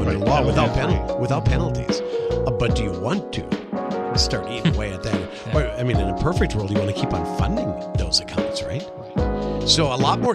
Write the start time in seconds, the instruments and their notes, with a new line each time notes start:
Already playing: analog synth bass D#2, upright piano F#3 C#4 D#4 F4 G#4, kalimba A#4
0.10 shaker
0.22 kalimba D5
0.27 analog synth bass C#2, kalimba D#5, snare, shaker
0.48 upright piano F#3 C#4 D#4 F4, shaker
0.53 upright piano A#4
0.65 upright piano F#3 C#4 D#4 F4 G#4, closed hi-hat, shaker
0.90 kick, shaker
1.08 kalimba C#5, shaker
1.32 shaker
1.46 analog synth bass B1, kick, closed hi-hat, shaker
1.89 kalimba B4, snare, shaker
2.12 kalimba A#4, shaker
2.24 kalimba A#4
2.30 analog synth bass A#1, kalimba B4, closed hi-hat, shaker
2.68 upright piano G#3 B3 C#4 F#4 B4, kick, shaker
2.93 shaker
3.13 closed hi-hat, shaker
3.35 shaker
3.52 snare, shaker
3.72 upright piano G#3 B3 C#4 F#4, shaker
3.77 upright piano C#5
3.90 upright piano G#3 B3 C#4 F#4 A#4, closed hi-hat, shaker
4.14 kick, shaker
4.32 shaker
4.57 shaker
4.70 kick, closed hi-hat, shaker
5.13 snare, shaker
5.36 shaker
5.53 kalimba D#5, kick, closed hi-hat, shaker
5.93 upright piano F3 C#4 D#4 F4 G#4, kalimba F5, kick, shaker
5.99 upright piano F#3
6.17 shaker
6.36 kick, closed hi-hat, shaker
6.59 shaker
6.76 kalimba C#5, snare, shaker
6.96 upright piano F#3 C#4 D#4 F4, shaker
7.00 upright piano G#4
7.13 upright piano F3 C#4 D#4 F4 G#4, closed hi-hat, shaker
7.20 upright piano F#3
7.39 kick, shaker
7.57 kalimba D#5, shaker
7.81 shaker
7.95 kick, closed hi-hat, shaker
8.38 kalimba C#5, snare, shaker
8.61 shaker
8.80 closed hi-hat, shaker
9.16 analog synth bass G#1, upright piano G#3 B3 C#4 F#4 B4, kalimba B4, kick, shaker
9.42 shaker
9.61 closed hi-hat, shaker
9.83 shaker
10.00 analog synth bass A#1, snare, shaker
10.22 upright piano G#3 B3 C#4